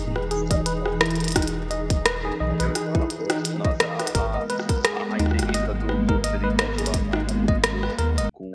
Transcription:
Already playing: sub bass E1, analog synth pad E3 D#4 G#4
0.16 tine electric piano B4, cross-stick
0.31 tine electric piano G#4, closed hi-hat
0.51 tine electric piano D#5, kick, closed hi-hat
0.66 tine electric piano B4, closed hi-hat
0.85 tine electric piano G#4, cross-stick
1.01 tine electric piano E4, cross-stick, closed hi-hat
1.06 closed hi-hat
1.11 closed hi-hat
1.16 closed hi-hat
1.20 closed hi-hat
1.24 closed hi-hat
1.28 closed hi-hat
1.31 closed hi-hat
1.36 tine electric piano D#4, kick, cross-stick, closed hi-hat
1.42 closed hi-hat
1.47 closed hi-hat
1.71 tine electric piano D#5, closed hi-hat
1.90 kick, closed hi-hat
2.05 tine electric piano B4, cross-stick, closed hi-hat
2.25 tine electric piano G#4
2.40 sub bass B1, tine electric piano D#5
2.60 sub bass B1, tine electric piano B4, closed hi-hat
2.75 tine electric piano G#4, cross-stick, closed hi-hat
2.95 tine electric piano E4, kick
3.10 closed hi-hat
3.30 tine electric piano D#4, cross-stick, closed hi-hat
3.45 closed hi-hat
3.65 tine electric piano D#5, kick
3.80 cross-stick, closed hi-hat
4.00 tine electric piano B4, cross-stick, closed hi-hat
4.07 closed hi-hat
4.15 sub bass G#1, analog synth pad G#3 A#3 B3, tine electric piano A#4, kick, closed hi-hat
4.34 tine electric piano D#5
4.50 tine electric piano B4, closed hi-hat
4.59 cross-stick
4.69 tine electric piano A#4, kick, closed hi-hat
4.84 tine electric piano G#4, cross-stick, closed hi-hat
5.19 sub bass D#2, tine electric piano D#4, cross-stick, closed hi-hat
5.26 cross-stick
5.31 cross-stick
5.39 sub bass F#1, cross-stick, closed hi-hat
5.43 cross-stick
5.49 cross-stick
5.54 sub bass G#1, tine electric piano D#5, closed hi-hat
5.89 tine electric piano B4, cross-stick
6.09 tine electric piano A#4, kick
6.24 tine electric piano D#5, closed hi-hat
6.44 tine electric piano B4
6.59 tine electric piano A#4, cross-stick, closed hi-hat
6.78 tine electric piano G#4, closed hi-hat
6.86 closed hi-hat
6.94 kick, closed hi-hat
7.13 tine electric piano D#4, cross-stick
7.29 closed hi-hat
7.48 tine electric piano D#5, kick
7.64 cross-stick, closed hi-hat
7.83 tine electric piano B4, cross-stick
7.98 sub bass D#2, tine electric piano A#4, closed hi-hat
8.18 sub bass F#1, tine electric piano D#5, closed hi-hat

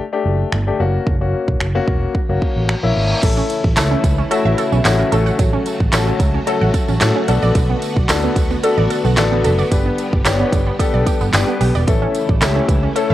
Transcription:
0.13 grand piano A3 D4 G4
0.25 fingered electric bass F#1
0.52 fingered electric bass G1, finger snap
0.67 grand piano A3 D4 G4
0.80 fingered electric bass F#1, grand piano A#3 C#4 F#4
1.07 fingered electric bass F#1, kick
1.21 grand piano A#3 C#4 F#4
1.48 fingered electric bass E1, kick
1.60 fingered electric bass F#1, finger snap
1.75 grand piano A#3 C#4 F#4
1.88 fingered electric bass E1, kick
2.15 kick, reverse cymbal
2.29 fingered electric bass F#1, grand piano A#3 C#4 F#4
2.42 kick
2.56 fingered electric bass A1
2.69 finger snap
2.83 fingered electric bass A#1, grand piano A#3 C#4 E4
2.96 fingered electric bass G#1
3.23 fingered electric bass A1, string machine C#3 E3 A3 E4, synth arpeggio sound E3, grand piano A3 C#4 E4 A4, kick, closed hi-hat, crash, tambourine
3.37 synth arpeggio sound C#4, tambourine
3.50 closed hi-hat, tambourine
3.64 fingered electric bass A1, kick
3.76 fingered electric bass C#2, grand piano A3 C#4 E4 A4, synth arpeggio sound A4, snare, clap, closed hi-hat, tambourine
3.91 synth arpeggio sound C#4
4.04 fingered electric bass C#2, synth arpeggio sound E3, kick, closed hi-hat, tambourine
4.18 synth arpeggio sound C#4
4.31 grand piano A3 C#4 E4 F#4, synth arpeggio sound A4, closed hi-hat, tambourine
4.45 fingered electric bass A1, synth arpeggio sound E5
4.58 synth arpeggio sound A4, closed hi-hat, tambourine
4.72 fingered electric bass B1, synth arpeggio sound C#4, tambourine
4.85 fingered electric bass A1, grand piano A3 C#4 E4 F#4, snare, clap, closed hi-hat, tambourine
4.99 synth arpeggio sound C#4
5.12 fingered electric bass A1, string machine F#3 A3 F#4, grand piano A3 C#4 F#4 A4, synth arpeggio sound A4, closed hi-hat, tambourine
5.26 synth arpeggio sound F#5, tambourine
5.39 fingered electric bass A1, synth arpeggio sound F#3, kick, closed hi-hat, tambourine
5.53 synth arpeggio sound C#4
5.66 closed hi-hat, tambourine
5.80 fingered electric bass A1, kick
5.93 fingered electric bass A1, grand piano A3 C#4 F#4 A4, synth arpeggio sound A4, snare, clap, closed hi-hat, tambourine
6.07 synth arpeggio sound C#4
6.20 fingered electric bass C#2, synth arpeggio sound F#3, kick, closed hi-hat, tambourine
6.34 synth arpeggio sound C#4
6.47 grand piano A3 C#4 F#4 A4, synth arpeggio sound A4, closed hi-hat, tambourine
6.61 fingered electric bass A1, synth arpeggio sound F#5
6.74 synth arpeggio sound A4, kick, closed hi-hat, tambourine
6.88 fingered electric bass A1, synth arpeggio sound C#4, tambourine
7.01 fingered electric bass A2, grand piano A3 C#4 F#4 A4, snare, clap, closed hi-hat, tambourine
7.16 synth arpeggio sound C#4
7.28 fingered electric bass B1, string machine D3 B3, grand piano B3 D4 F#4 A4, synth arpeggio sound A4, closed hi-hat, tambourine
7.43 fingered electric bass A#1, synth arpeggio sound D5, tambourine
7.55 fingered electric bass B1, synth arpeggio sound D3, kick, closed hi-hat, tambourine
7.70 synth arpeggio sound B3
7.82 closed hi-hat, tambourine
7.97 fingered electric bass B1, kick
8.09 fingered electric bass D2, grand piano B3 D4 F#4 A4, synth arpeggio sound A4, snare, clap, closed hi-hat, tambourine
8.24 synth arpeggio sound B3
8.36 fingered electric bass D2, synth arpeggio sound D3, kick, closed hi-hat, tambourine
8.51 synth arpeggio sound B3, tambourine
8.63 grand piano B3 D4 F#4 A4, synth arpeggio sound A4, closed hi-hat, tambourine
8.78 fingered electric bass A1, synth arpeggio sound D5
8.90 synth arpeggio sound A4, closed hi-hat, tambourine
9.05 fingered electric bass B1, synth arpeggio sound B3, tambourine
9.17 fingered electric bass A1, grand piano B3 D4 F#4 A4, snare, clap, closed hi-hat, tambourine
9.32 synth arpeggio sound B3
9.44 fingered electric bass F#1, synth arpeggio sound A4, closed hi-hat, tambourine
9.59 synth arpeggio sound D5, tambourine
9.71 fingered electric bass G1, synth arpeggio sound D3, string machine G3 G4, grand piano B3 D4 G4 B4, kick, closed hi-hat, tambourine
9.86 synth arpeggio sound B3
9.98 closed hi-hat, tambourine
10.13 fingered electric bass G1, kick
10.25 fingered electric bass G1, grand piano B3 D4 G4 C#5, synth arpeggio sound G4, snare, clap, closed hi-hat, tambourine
10.40 synth arpeggio sound B3
10.52 fingered electric bass G1, synth arpeggio sound D3, kick, closed hi-hat, tambourine
10.67 synth arpeggio sound B3
10.79 grand piano B3 D4 G4 A4, synth arpeggio sound G4, kick, closed hi-hat, tambourine
10.94 fingered electric bass B1, synth arpeggio sound D5
11.06 synth arpeggio sound G4, kick, closed hi-hat, tambourine
11.21 fingered electric bass G1, synth arpeggio sound B3, tambourine
11.33 fingered electric bass G1, grand piano B3 D4 G4 B4, snare, clap, closed hi-hat, tambourine
11.48 synth arpeggio sound B3
11.61 fingered electric bass B1, synth arpeggio sound G4, open hi-hat, tambourine
11.75 fingered electric bass E1, synth arpeggio sound D5, tambourine
11.87 fingered electric bass A1, string machine C#3 E3 A3 E4, synth arpeggio sound E3, grand piano A3 C#4 E4 A4, kick, closed hi-hat, tambourine
12.02 synth arpeggio sound C#4
12.15 closed hi-hat, tambourine
12.29 fingered electric bass A1, kick
12.41 fingered electric bass C#2, grand piano A3 C#4 E4 G4, synth arpeggio sound A4, snare, clap, closed hi-hat, tambourine
12.56 synth arpeggio sound C#4
12.68 fingered electric bass C#2, synth arpeggio sound E3, kick, closed hi-hat, tambourine
12.83 synth arpeggio sound C#4
12.95 grand piano A3 C#4 E4 A4, synth arpeggio sound A4, closed hi-hat, tambourine

